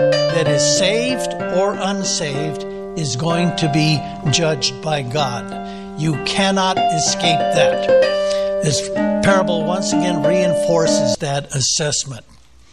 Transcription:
0.00 0.44 D3 medium
0.00 1.39 D4 medium
0.00 0.12 C5 medium
0.00 0.45 F5 medium
0.12 0.29 D5 medium
0.29 0.45 C5 medium
0.46 0.76 D3 medium
0.46 2.97 D5 medium
0.76 1.08 E3 medium
1.09 1.40 F3 medium
1.40 3.29 G3 medium
1.40 1.73 G4 soft
1.74 2.04 G4 soft
2.04 2.34 G4 soft
2.34 4.23 G4 soft
2.34 3.30 F5 soft
3.30 5.18 G3 medium
3.30 3.62 F5 soft
3.63 3.94 F5 soft
3.95 4.26 F5 soft
4.26 5.15 G4 medium
4.26 5.22 F5 soft
5.19 7.06 G3 medium
5.52 6.76 F5 soft
6.13 8.00 G4 medium
6.77 7.06 F5 loud
7.06 8.96 G3 medium
7.06 7.22 G5 medium
7.24 8.02 F5 medium
7.40 7.55 D5 medium
7.55 7.71 C5 medium
7.73 7.87 D5 medium
7.89 8.02 C5 medium
8.02 8.92 G4 medium
8.02 10.23 D5 medium
8.96 10.84 G#3 medium
8.96 9.29 D4 soft
9.29 9.60 D4 soft
9.60 9.91 D4 soft
9.92 10.86 D4 medium
9.92 11.15 F5 soft
10.24 11.15 D5 medium
10.85 11.15 G#3 medium
10.85 11.15 D4 soft

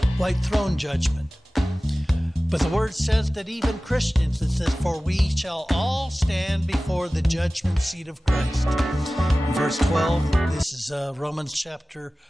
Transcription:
0.03 0.21 B1 medium
0.03 kick loud
0.03 crash medium
0.17 closed hi-hat soft
0.29 0.46 B1 medium
0.29 closed hi-hat medium
0.42 closed hi-hat soft
0.54 kick loud
0.54 snare loud
0.54 clap medium
0.68 0.76 D2 medium
0.80 closed hi-hat medium
0.92 1.06 E2 medium
0.92 closed hi-hat soft
1.05 1.24 D2 medium
1.05 kick medium
1.05 closed hi-hat medium
1.31 closed hi-hat medium
1.45 closed hi-hat soft
1.56 1.76 F#2 medium
1.56 kick medium
1.56 snare loud
1.56 clap medium
1.83 2.01 D2 medium
1.83 open hi-hat medium
1.96 closed hi-hat soft
2.09 2.27 E2 loud
2.09 kick loud
2.09 closed hi-hat loud
2.36 2.53 E2 medium
2.36 closed hi-hat medium
2.49 closed hi-hat soft
2.60 kick loud
2.60 snare loud
2.60 clap medium
2.73 2.83 B1 medium
2.73 closed hi-hat soft
2.87 closed hi-hat medium
2.99 3.08 D2 medium
2.99 closed hi-hat soft
3.12 3.30 D2 medium
3.12 kick loud
3.12 closed hi-hat medium
3.38 closed hi-hat medium
3.52 closed hi-hat soft
3.63 kick medium
3.63 snare loud
3.63 clap medium
3.90 4.08 A1 medium
3.90 open hi-hat medium
4.03 closed hi-hat soft
4.16 4.34 B1 loud
4.16 kick loud
4.16 closed hi-hat medium
4.30 closed hi-hat soft
4.41 4.59 B1 loud
4.41 closed hi-hat medium
4.56 closed hi-hat soft
4.67 kick loud
4.67 snare loud
4.67 clap medium
4.79 4.89 D2 medium
4.79 closed hi-hat soft
4.94 closed hi-hat medium
5.06 5.15 E2 medium
5.06 closed hi-hat soft
5.19 5.37 D2 medium
5.19 kick loud
5.19 closed hi-hat medium
5.44 closed hi-hat medium
5.58 closed hi-hat soft
5.70 5.96 F#2 medium
5.70 kick medium
5.70 snare loud
5.70 clap medium
5.84 closed hi-hat soft
5.96 6.14 D2 medium
5.96 open hi-hat medium
6.10 closed hi-hat soft
6.22 6.40 E2 loud
6.22 kick loud
6.22 closed hi-hat medium
6.37 closed hi-hat soft
6.48 6.66 E2 medium
6.48 closed hi-hat medium
6.62 closed hi-hat soft
6.73 kick loud
6.73 snare loud
6.73 clap medium
6.87 6.96 D2 medium
7.00 open hi-hat medium
7.12 7.21 E2 medium
7.12 closed hi-hat soft
7.25 7.34 E3 medium
7.25 kick loud
7.25 closed hi-hat medium
7.37 7.47 E2 medium
7.37 closed hi-hat soft
7.50 closed hi-hat medium
7.64 7.73 F#2 medium
7.64 snare soft
7.64 closed hi-hat soft
7.76 kick medium
7.76 crash medium
8.28 8.46 B1 loud
8.28 8.42 A3 medium
8.28 10.32 A3 medium
8.28 10.32 B3 medium
8.28 10.32 C#4 medium
8.28 8.40 D4 medium
8.28 10.32 D4 medium
8.28 8.40 F#4 medium
8.28 8.40 C#5 loud
8.28 kick loud
8.28 crash loud
8.41 muted clean electric guitar stroke soft
8.41 closed hi-hat soft
8.54 8.72 B1 loud
8.54 muted clean electric guitar stroke soft
8.54 closed hi-hat medium
8.66 8.77 A3 medium
8.66 8.78 D4 medium
8.66 8.78 F#4 medium
8.66 8.78 C#5 medium
8.66 closed hi-hat soft
8.79 8.93 A3 medium
8.79 8.92 D4 medium
8.79 8.92 F#4 loud
8.79 8.91 C#5 loud
8.79 kick loud
8.79 snare loud
8.79 clap loud
8.91 9.01 D2 medium
8.91 muted clean electric guitar stroke medium
8.91 closed hi-hat soft
9.05 muted clean electric guitar stroke soft
9.05 closed hi-hat medium
9.17 9.31 E2 loud
9.17 9.30 A3 medium
9.17 9.30 D4 soft
9.17 9.30 F#4 medium
9.17 9.29 C#5 medium
9.17 closed hi-hat soft
9.30 9.48 D2 medium
9.30 muted clean electric guitar stroke soft
9.30 kick loud
9.30 closed hi-hat medium
9.44 muted clean electric guitar stroke medium
9.55 9.71 A3 loud
9.55 9.69 D4 loud
9.55 9.69 F#4 loud
9.55 9.68 C#5 loud
9.55 closed hi-hat medium
9.69 muted clean electric guitar stroke medium
9.69 closed hi-hat medium
9.80 10.00 F#2 medium
9.80 muted clean electric guitar stroke soft
9.80 kick loud
9.80 snare loud
9.80 clap medium
9.94 10.07 A3 medium
9.94 10.07 D4 medium
9.94 10.08 F#4 medium
9.94 10.08 C#5 medium
9.94 closed hi-hat soft
10.07 10.26 D2 loud
10.07 open hi-hat medium
10.20 muted clean electric guitar stroke soft
10.20 closed hi-hat soft
10.33 10.51 E2 loud
10.33 10.63 D3 medium
10.33 10.63 F#3 medium
10.33 10.63 G#3 medium
10.33 10.48 B3 loud
10.33 10.63 E4 medium
10.33 10.45 F#4 loud
10.33 10.45 G#4 medium
10.33 10.44 D5 medium
10.33 kick loud
10.33 closed hi-hat loud
10.46 muted clean electric guitar stroke soft
10.46 closed hi-hat soft
10.58 10.63 E2 loud
10.58 muted clean electric guitar stroke soft
10.58 closed hi-hat medium

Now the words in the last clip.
white throne judgment. But the word says that even Christians, it says, For we shall all stand before the judgment seat of Christ. Verse 12, this is uh, Romans chapter